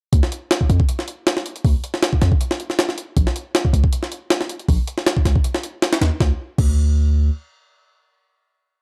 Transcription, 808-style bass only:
0.13 D2
0.70 F2
1.65 D2
2.22 F2
3.17 A#1
3.73 C#2
4.69 A#1
5.25 C#2
6.01 D#2
6.20 D2
6.58 D2

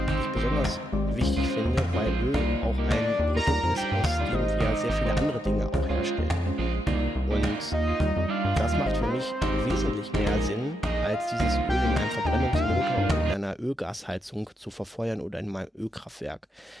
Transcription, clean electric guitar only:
0.08 C4 D#4 G4
0.36 C4 D#4 G4
0.52 C4 D#4 G4
0.64 muted clean electric guitar stroke
0.80 muted clean electric guitar stroke
1.09 muted clean electric guitar stroke
1.21 muted clean electric guitar stroke
1.36 G#3 C4 F4
1.49 G#3 C4 F4
1.65 muted clean electric guitar stroke
1.77 muted clean electric guitar stroke
1.93 G#3 C4 F4
2.05 G#3 C4 F4
2.22 muted clean electric guitar stroke
2.34 A#3 D#4 F4
2.62 muted clean electric guitar stroke
2.78 A#3 D#4 G4
2.90 A#3 D#4 F4
3.06 muted clean electric guitar stroke
3.19 muted clean electric guitar stroke
3.35 A#3 D#4 F4
3.47 muted clean electric guitar stroke
3.63 muted clean electric guitar stroke
3.75 G3 D4 G4
3.91 G3 D4 F4
4.04 muted clean electric guitar stroke
4.19 G3 D4 F4
4.32 muted clean electric guitar stroke
4.48 muted clean electric guitar stroke
4.60 C4 D#4 G4
4.88 C4 D#4 G4
5.04 C4 D#4 G4
5.17 muted clean electric guitar stroke
5.33 muted clean electric guitar stroke
5.61 muted clean electric guitar stroke
5.73 muted clean electric guitar stroke
5.89 G#3 C4 F4
6.02 G#3 C4 F4
6.17 muted clean electric guitar stroke
6.46 muted clean electric guitar stroke
6.58 G#3 C4 F4
6.74 muted clean electric guitar stroke
6.86 A#3 D#4 F4
7.15 muted clean electric guitar stroke
7.31 A#3 D#4 G4
7.43 A#3 D#4 F4
7.59 muted clean electric guitar stroke
7.72 muted clean electric guitar stroke
7.87 A#3 D#4 F4
8.00 muted clean electric guitar stroke
8.16 muted clean electric guitar stroke
8.28 G3 D4 G4
8.44 G3 D4 F4
8.57 muted clean electric guitar stroke
8.73 G3 D4 F4
8.85 muted clean electric guitar stroke
9.01 muted clean electric guitar stroke
9.41 C4 D#4 G4
9.70 C4 D#4 G4
10.14 C4 D#4 G4
10.26 A#3 D#4 G#4
10.83 A#3 D#4 G#4
11.40 A#3 D#4 F4
11.68 muted clean electric guitar stroke
11.84 A#3 D#4 G4
11.96 A#3 D#4 F4
12.12 muted clean electric guitar stroke
12.24 muted clean electric guitar stroke
12.40 A#3 D#4 F4
12.53 muted clean electric guitar stroke
12.69 muted clean electric guitar stroke
12.81 G3 D4 G4
12.97 G3 D4 F4
13.10 muted clean electric guitar stroke
13.25 G3 D4 F4

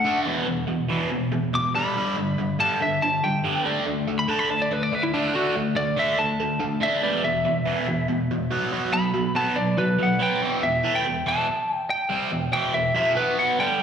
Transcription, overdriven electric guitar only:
0.04 D3 A3 D4
0.26 E2 B2 E3
0.47 E2 B2
0.68 E2 B2
0.89 E2 B2 E3
1.10 E2 B2
1.32 E2 B2
1.54 E2 B2
1.75 G2 D3 G3
1.96 G2 D3 G3
2.17 G2 D3
2.38 G2 D3
2.59 G2 D3 G3
2.81 G2 D3
3.03 G2 D3
3.24 G2 D3
3.44 G2 D3 G3
3.65 D3 A3 D4
3.86 D3 A3
4.08 D3 A3
4.28 D3 A3 D4
4.50 D3 A3
4.71 D3 A3
4.92 D3 A3
5.14 D3 A3 D4
5.34 D3 A3 D4
5.56 D3 A3
5.76 D3 A3
5.97 D3 A3 D4
6.18 D3 A3
6.40 D3 A3
6.60 D3 A3
6.81 D3 A3 D4
7.03 E2 B2 E3
7.24 E2 B2
7.45 E2 B2
7.65 E2 B2 E3
7.88 E2 B2
8.08 E2 B2
8.31 E2 B2
8.51 B2 F#3 B3
8.72 B2 F#3 B3
8.92 B2 F#3
9.14 B2 F#3
9.35 B2 F#3 B3
9.56 B2 F#3
9.78 B2 F#3
9.99 B2 F#3
10.19 B2 F#3 B3
10.40 E2 B2 E3
10.62 E2 B2
10.83 A2 E3 A3
11.05 E2 B2
11.26 E2 B2 E3
12.10 C3 G3 C4
12.31 E2 B2
12.52 E2 B2 E3
12.73 E2 B2
12.94 F2 C3 F3
13.15 B2 F#3 B3
13.59 G2 D3 G3

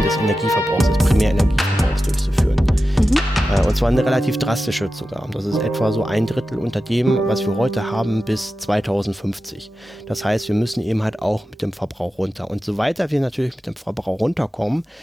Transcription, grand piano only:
Already playing: D#3 D#4 G4 C5
0.78 G3 G4 A#4
0.83 D5
3.93 D3 D4 F#4
3.98 C5
5.51 D#3 D#4 G4
5.56 C5
7.07 G3 G4
7.14 B4 D5

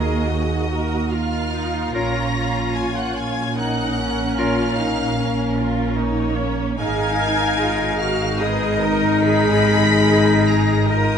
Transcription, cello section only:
Already playing: G#4
0.29 F#4
1.11 F4
3.58 D#4
3.98 C#4
4.38 F4
4.78 D#4
5.18 C#4
5.58 F4
5.99 D#4
6.39 C#4
6.79 D#4
7.59 F4
8.00 F#4
8.40 G#4
8.81 A#4
9.24 G#4
10.07 G#4
10.89 A#4

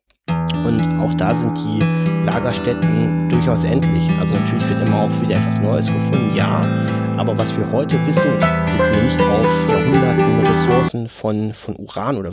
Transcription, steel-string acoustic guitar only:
0.28 E2
0.54 D4
0.79 E3
1.30 E2
1.80 E3
2.06 G3
2.31 E2
2.56 D4
2.82 E3
3.32 E2
3.82 E3
4.09 G3
4.35 A2
4.60 C4
4.86 E3
5.35 A2
5.88 E3
6.13 G3
6.38 A2
6.63 C4
6.88 E3
7.39 A2
7.91 E3
8.17 G3
8.42 E2
8.67 D4
8.93 E3
9.19 G3
9.44 E2
9.70 D4
9.94 E3
10.19 G3
10.45 E2
10.71 D4

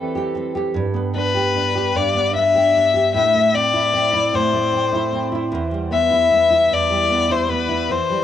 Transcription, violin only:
1.16 B4
1.96 D5
2.36 E5
3.15 E5
3.55 D5
4.35 C5
5.93 E5
6.73 D5
7.32 C5
7.51 B4
7.91 C5

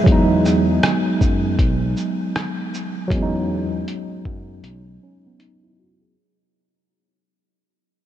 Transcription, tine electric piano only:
0.04 F#3 G#3
0.09 B3 D#4
3.08 F#3 G#3
3.13 B3 C#4
3.22 D#4
5.03 C#4
5.27 B3
5.39 D#4
5.64 E4
5.80 F#4
6.02 G#4

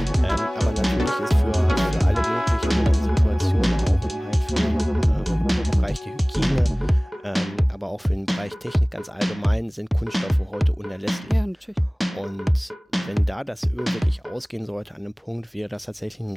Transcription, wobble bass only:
Already playing: F#1
0.14 E2
0.30 B1
0.77 B1
1.31 C#2
1.54 E2
1.70 G#1
2.00 F#2
2.16 C#2
2.63 C#2
3.17 D2
3.40 F#2
3.55 A1
3.86 F#2
4.02 D2
4.49 D2
5.03 F#1
5.26 A1
5.42 C#2
5.73 B1
5.88 F#1
6.34 F#1
6.58 A1
6.66 E1
6.81 A1

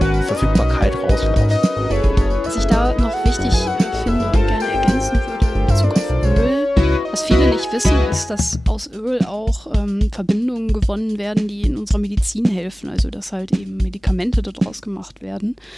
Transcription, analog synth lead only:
0.02 F#5
0.29 D#5
0.85 C#5
1.11 D#5
1.38 D#5
1.51 D#5
1.92 C#5
2.46 E5
2.73 D#5
3.00 E5
3.13 F#5
3.54 G#5
3.67 F#5
4.08 E5
4.35 A5
4.62 G5
5.43 G5
5.70 E5
5.84 D5
6.24 C#5
7.05 D#5
7.32 D#5
7.52 A#5
7.59 G#5

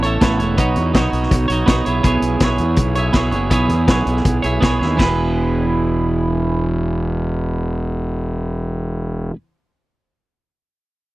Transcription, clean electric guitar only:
Already playing: B3
0.03 E4 A4 C#5
0.21 A3 B3 E4 A4 C#5
0.39 E4 A4 C#5
0.57 B3 D#4 F#4 C#5
0.94 B3 D#4 F#4 C#5
1.48 D#4 F#4 C#5
1.66 B3 D#4 F#4 C#5
1.85 B3 E4 G#4 C#5
2.03 B3 E4 G#4 C#5
2.41 B3 E4 G#4 C#5
2.96 E4 G#4 C#5
3.13 B3 E4 G#4 C#5
3.31 E4 G#4 C#5
3.50 B3 E4 G#4 C#5
3.88 B3 E4 G#4 C#5
4.42 E4 G#4 C#5
4.60 B3 E4 G#4 C#5
4.79 E4 G#4 C#5
4.97 E3 B3 E4 G#4 B4

